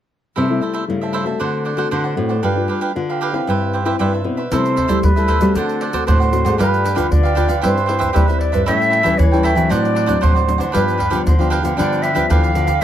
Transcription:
0.36 C3 G3 A3 E4 A4 C5 E5
0.49 G3 A3 E4
0.61 E4 A4 C5 E5
0.73 E4 A4 C5 E5
0.87 G2 C#3 G3 A3 E4
1.01 A4 C5 E5
1.13 E4 A4 C5 E5
1.24 A3 C4 F#4 A4 C5 E5
1.40 D3 D4 C5 D5 F#5
1.65 D4 C5 D5 F#5
1.77 A3 C4 D4 F#4 C5 D5 F#5
1.91 A2 D3 D4 C5 D5 F#5
2.04 C5 D5 F#5
2.16 A2 A3 C4 F#4
2.29 C5 D5 F#5
2.42 G2 G3 D4 F4 G4 B4 F5
2.56 D4 F4 B4
2.68 D4 G4 B4 F5
2.81 D4 G4 B4 F5
2.95 D3 D4 F4 B4
3.09 G4 B4 F5
3.21 D4 G4 B4 F5
3.33 C4 E4 G4 B4 F5
3.47 G2 G3 G4 B4 C5 E5
3.73 G4 B4 C5 E5
3.85 C4 E4 G4 B4 C5 E5
3.99 G2 G3 G4 B4 C5 E5
4.13 B4 C5 E5
4.24 B2 C4 E4 B4
4.37 B4 C5 E5
4.51 C3 G3 A3 E4 A4 C5 E5, pandeiro, shaker, surdo
4.66 pandeiro, shaker
4.76 E4 A4 C5 E5, pandeiro, surdo
4.88 G3 A3 E4 A4 C5 E5, pandeiro, shaker, surdo
5.03 G2 G3 B4, pandeiro, shaker, surdo
5.16 G3 A3 E4 A4 C5 E5, pandeiro, shaker
5.28 E4 A4 C5 E5, pandeiro, surdo
5.41 G3 A3 C4 F#4 A4 C5 E5, pandeiro, shaker
5.55 D3 D4 A4 C5 D5 F#5, pandeiro, shaker, surdo
5.69 pandeiro, shaker
5.81 D4 C5 D5 F#5, pandeiro
5.93 A3 C4 D4 F#4 C5 D5 F#5, pandeiro, shaker, surdo
6.07 A2 D4 C5 D5 F#5, pandeiro, shaker, surdo
6.20 C5 D5 F#5, pandeiro, shaker
6.32 A3 C4 F#4, pandeiro, shaker
6.45 G#2 C5 D5 F#5, pandeiro, shaker, surdo
6.58 G2 G3 D4 F4 G4 B4 F5, pandeiro, shaker, surdo
6.74 pandeiro, shaker
6.84 D4 G4 B4 F5, pandeiro, shaker
6.95 D3 D4 F4 G4 B4 F5, pandeiro, shaker, surdo
7.11 D3 D5, pandeiro, shaker, surdo
7.23 G4 B4 F5, pandeiro, shaker
7.35 D4 F4 G4 B4 F5, pandeiro, shaker, surdo
7.48 D3 G4 B4 F5, pandeiro, shaker
7.62 G2 G3 C4 E4 G4 B4 C5 E5, pandeiro, shaker, surdo
7.77 pandeiro, shaker
7.86 C4 E4 G4 B4 C5 E5, pandeiro
7.99 G4 B4 C5 E5, pandeiro, shaker, surdo
8.13 G3 C4 E4 G4 B4 C5 E5, pandeiro, shaker, surdo
8.28 C4 E4 B4 C5 E5, pandeiro, shaker
8.38 D5, pandeiro
8.52 G2 B4 C5 E5, pandeiro, shaker, surdo
8.66 A2 G3 C#4 E4 A4 C#5 E5 G5, pandeiro, shaker, surdo
8.82 pandeiro, shaker
8.90 E4 A4 C#5 G5, pandeiro
9.03 E3 G3 C#4 E4 A4 C#5 G5, pandeiro, shaker, surdo
9.17 E3 C#5, pandeiro, shaker, surdo
9.32 G3 C#4 E4 A4 C#5 G5, pandeiro, shaker
9.43 E4 A4 C#5 E5 G5, pandeiro, surdo
9.55 E3 F#3 C4 D4 A4 C#5 G5, pandeiro, shaker
9.69 A2 D4 C5 D5 F#5, pandeiro, shaker, surdo
9.85 pandeiro, shaker
9.95 D4 C5 D5 F#5, pandeiro
10.06 F#3 C4 D4 C5 D5 F#5, pandeiro, shaker, surdo
10.21 A2 D4 C5 D5 F#5, pandeiro, shaker, surdo
10.35 C5 D5 F#5, pandeiro, shaker
10.47 F#3 C4 D4, pandeiro, shaker
10.58 D3 C5 D5 F#5, pandeiro, shaker, surdo
10.72 G2 F3 B3 D4 G4 B4 F5, pandeiro, shaker, surdo
10.88 pandeiro, shaker
10.98 D4 G4 B4 F5, pandeiro, surdo
11.10 D3 F3 B3 D4 G4 B4 F5, pandeiro, shaker, surdo
11.25 D3 C5, pandeiro, shaker, surdo
11.39 F3 B3 D4 G4 B4 F5, pandeiro, shaker
11.50 D4 G4 B4 F5, pandeiro, surdo
11.63 D3 F3 B3 D4 G4 B4 F5, pandeiro, shaker
11.76 G2 D3 F3 B3 D4 G4 B4 D5 F5, pandeiro, shaker, surdo
11.93 pandeiro, shaker
12.02 D4 G4 B4 E5 F5, pandeiro, shaker
12.15 F3 B3 D4 G4 B4 F5, pandeiro, shaker, surdo
12.29 D3 E3 D4 G4 B4 F5, pandeiro, shaker, surdo
12.43 G4 B4 F5, pandeiro, shaker
12.55 D3 F3 B3 D4, pandeiro, shaker
12.67 G4 B4 F5, pandeiro, shaker, surdo
12.81 E5

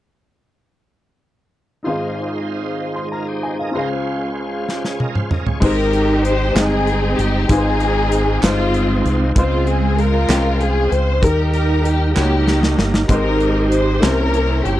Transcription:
1.83 G#1 G#2 G#3 D#4 F4 G#4 C5
1.88 C5 F5
2.96 C6
3.12 F4 A#4 A#5
3.28 G4 C5
3.43 G#5
3.59 A#4 D#5 F5
3.72 C#2 C#3 G#3 C#4 F4 G#4 C5
3.76 C#4 F4 C5 F5
4.69 G4 C5, snare
4.85 G#4 C#5, snare
5.00 A#4 D#5, high tom
5.15 C5 F5, mid tom
5.31 A#4 D#5, mid tom
5.46 G#4 C#5, floor tom
5.60 G#1 G#2 G#3 C4 D#4 G4 A#4 B4 C5 G5, kick, crash
5.64 D#4 G4
5.69 C5
5.93 closed hi-hat
6.25 C5, closed hi-hat
6.55 G1 G#3 C4 D#4 G#4 D#5 G5, snare, clap, closed hi-hat
6.87 closed hi-hat
7.18 G1 G4, closed hi-hat
7.48 G#1 G#2 G#3 C4 D#4 F4 G#4 B4 C5, kick, closed hi-hat
7.58 C5
7.80 closed hi-hat
8.12 closed hi-hat
8.41 G1 G3 C4 D#4 F4 C5, snare, clap, closed hi-hat
8.46 G#3 C4
8.74 closed hi-hat
9.05 C2, closed hi-hat
9.35 C#2 C#3 G#3 C4 F4 C5, kick, closed hi-hat
9.39 G#3 C4
9.67 G#4, closed hi-hat
9.99 F4 A#4, closed hi-hat
10.28 C2 G#3 C4 C#4 F4 G5, snare, clap, closed hi-hat
10.60 G#4, closed hi-hat
10.91 C#2 C5, closed hi-hat
11.21 D#2 D#3 G3 A#3 D#4 G4 A4 A#4, kick, closed hi-hat
11.30 A#4
11.53 A#4, closed hi-hat
11.84 G4, closed hi-hat
12.14 C#2 A#3 D#4 F#4 G4 C#5, snare, clap
12.22 G4
12.48 snare
12.63 snare
12.78 G1, snare
12.94 snare
13.08 G#1 G#2 G#3 C4 D#4 G4 A#4 C5, kick, closed hi-hat
13.40 closed hi-hat
13.72 C5, closed hi-hat
14.00 C2 C3 A#3 C#4 D#4 E4 G4 A#4 C5, snare, clap, closed hi-hat
14.05 C#4 E4
14.10 E4
14.34 closed hi-hat
14.65 G1 G4, closed hi-hat

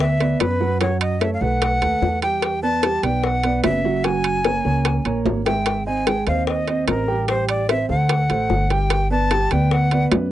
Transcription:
Already playing: D2 B3 B4 D5
0.00 E5, high bongo
0.20 B3 B4 D5, high bongo, high timbale
0.40 F#2 B4, high bongo, low bongo, high timbale
0.60 F#3 F#4 F#5, high bongo
0.81 F#3 F#4 C#5 F#5, high bongo, high timbale
1.01 D#5, high timbale
1.20 A3 A4 C#5 E5, high bongo, high timbale
1.34 F5
1.41 B1 A3 A4 B4 F#5, high bongo
1.62 high bongo, high timbale
1.81 D#2 A3 A4 B4, high bongo, high timbale
2.01 E2, high bongo, low bongo
2.22 G3 G4 G5, high bongo, high timbale
2.42 high bongo, high timbale
2.63 B3 B4 D5 A5
2.83 G3 G4 G5, high bongo, high timbale
3.03 B1 B3 B4 D5 G5, high bongo, high timbale
3.24 F#5, high bongo
3.44 B3 B4 D5, high bongo, high timbale
3.64 F#1 E5, high bongo, low bongo, high timbale, low timbale
3.84 F#3 F#4 F#5, high bongo
4.04 F#3 F#4 F#5 G#5, high bongo, high timbale
4.24 high timbale
4.45 A#3 A#4 C#5, high bongo, high timbale
4.65 C#2 A#3 A#4 C#5, high bongo
4.85 high bongo, high timbale
5.05 A#1 A#3 A#4 C#5, high bongo, high timbale
5.25 G#1, high bongo, low bongo, low timbale
5.45 G#3 G#4 E5 G5, high bongo, high timbale
5.66 high bongo, high timbale
5.86 C4 C5 D#5 G#5
6.06 G#3 G#4 G5 G#5, high bongo, high timbale
6.27 D#2 C4 C5 D#5 F5, high bongo, high timbale
6.47 D#5, high bongo
6.67 C4 C5 D#5, high bongo, high timbale
6.87 A1 A#4, high bongo, low bongo, high timbale
7.08 G3 G4 G5, high bongo
7.28 G3 G4 C5 G5, high bongo, high timbale
7.49 D5, high timbale
7.68 C4 C5 E5, high bongo, high timbale
7.89 D2 A3 A4 C5 F#5, high bongo
8.09 high bongo, high timbale
8.30 A1 A3 A4 C5, high bongo, high timbale
8.50 G1, high bongo, low bongo
8.70 G3 G4 G5, high bongo, high timbale
8.90 high bongo, high timbale
9.11 B3 B4 D5 A5
9.31 G3 G4 G5, high bongo, high timbale
9.51 D2 B3 B4 D5 G5, high bongo, high timbale
9.71 F#5, high bongo
9.91 B3 B4 D5, high bongo, high timbale
10.11 F#2, high bongo, low bongo, high timbale, low timbale

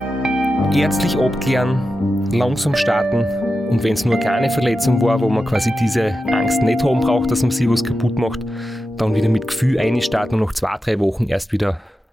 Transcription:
Already playing: C2 C3 A#3 D#5 G5
0.25 G5
0.58 G1 G2 F3 A#4
2.00 G2
2.74 D5
3.41 A#3 D4 G4
4.12 A#3 D4 G4 F5
4.83 C3
5.55 G5
6.25 C4 D#4 A#4 F5
6.96 C4 D#4 A#4
7.66 A#2
9.09 D4 G4 A#4
9.79 D4 G4 A#4

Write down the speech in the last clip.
ärztlich abklären, langsam starten, und wenn es nur keine Verletzung war, wo man quasi diese Angst nicht haben braucht, dass man sich was kaputt macht, dann wieder mit Gefühl einstarten und nach zwei, drei Wochen erst wieder